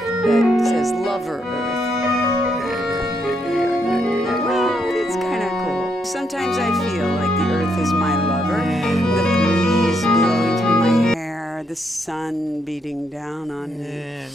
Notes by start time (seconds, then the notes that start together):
0.03 A#4
0.23 A#3 G#4
0.43 F#4
0.64 C#5 F#5
1.03 C#5 F#5
1.43 B3 B4 D#5 F#5
2.03 D#5
2.24 C#5
2.44 B4
2.63 C#4 A#4 C#5 F5
3.24 G#4
3.44 F4 C#5 F5
3.84 A#3 F#4 C#5 F#5
4.04 G#4
4.25 B3 A#4 D#5 G#5
4.45 F#4 A#5
4.65 C#4 F4 C#5 B5
4.87 F4
5.07 F#3 F#4 C#5 A#5
6.37 F#2 C#4 F#4 D#5
6.58 A#3 G#4
6.78 C#4 A#4 C#5
6.99 A#3 F#4
7.19 C#4 G#4
7.39 A#3 F#4
7.59 D#4 F4 D#5
7.79 B3 D#4
8.00 D#4 G#5
8.21 B3
8.42 D#4 F#5
8.62 B3
8.83 F#2 A#3 A#4 D#5
9.03 F#3 B4
9.24 A#3 C#5
9.44 F#3 A#4
9.63 A#3 B4
9.83 F#3 A#4
10.02 A#2 A#3 G#4 C#5
10.22 F#3 F#4
10.43 A#3
10.62 F#3 G#4
10.82 A#3 B4
11.02 F#3 A#4